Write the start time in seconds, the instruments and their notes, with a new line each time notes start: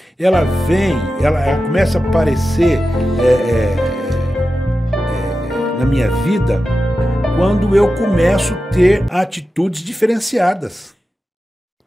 0.33 fingered electric bass F1, grand piano F3 A3 C4 D4 D5
0.90 grand piano C4 C5
1.20 fingered electric bass F1
1.47 grand piano A3 A4
1.78 fingered electric bass F1
2.04 fingered electric bass F1, grand piano A3 A4
2.36 fingered electric bass F1
2.62 fingered electric bass F1, grand piano E4 E5
2.93 grand piano F3 A3 C4
3.19 grand piano D5
3.23 grand piano D4
3.52 fingered electric bass F1
3.77 grand piano C5
3.82 grand piano C4
4.10 fingered electric bass F1
4.34 fingered electric bass F1, grand piano C5
4.39 grand piano C4
4.66 fingered electric bass A#1
4.93 grand piano D3 A#3 D5
4.97 grand piano C4 D4
5.50 grand piano A#4
5.55 grand piano A#3
5.83 fingered electric bass A#1
6.08 grand piano A#4
6.12 grand piano A#3
6.40 fingered electric bass A#1
6.66 fingered electric bass A#1, grand piano C5
6.70 grand piano C4
6.98 fingered electric bass A#1, grand piano D3 A#3 C4
7.24 fingered electric bass A#1, grand piano D4 D5
7.82 grand piano C4 C5
8.04 grand piano D5
8.12 fingered electric bass A#1, grand piano D3 A#3 C4 C5
8.23 grand piano A#4
8.32 grand piano C5
8.39 grand piano D4 D5
8.71 fingered electric bass A#1
9.00 fingered electric bass A#1